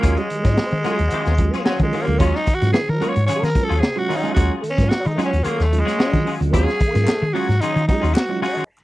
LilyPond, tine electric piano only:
\new Staff \with { instrumentName = "Tine electric piano" } { \time 4/4 \key ees \minor \tempo 4 = 111 <ges aes des' f'>16 r16 ees16 <ges aes des' f'>16 <des' f'>16 ees16 <ges aes des' f'>16 r16 ees16 r16 <ges aes des' f'>16 <des' f'>16 r16 <ges aes des' f'>16 ees16 <ges aes des' f'>16 | <ges aes des' f'>16 r16 ees16 <ges aes des' f'>16 <des' f'>16 ees16 <ges aes des' f'>16 r16 ees16 r16 <ges aes des' f'>16 <des' f'>16 r16 <ges aes des' f'>16 ees16 <ges aes des' f'>16 | <ges aes des' f'>16 r16 ees16 <ges aes des' f'>16 <des' f'>16 ees16 <ges aes des' f'>16 r16 ees16 r16 <ges aes des' f'>16 <des' f'>16 r16 <ges aes des' f'>16 ees16 <ges aes des' f'>16 | <ges aes des' f'>16 r16 ees16 <ges aes des' f'>16 <des' f'>16 ees16 <ges aes des' f'>16 r16 ees16 r16 <ges aes des' f'>16 <des' f'>16 r16 <ges aes des' f'>16 r16 ees16 | }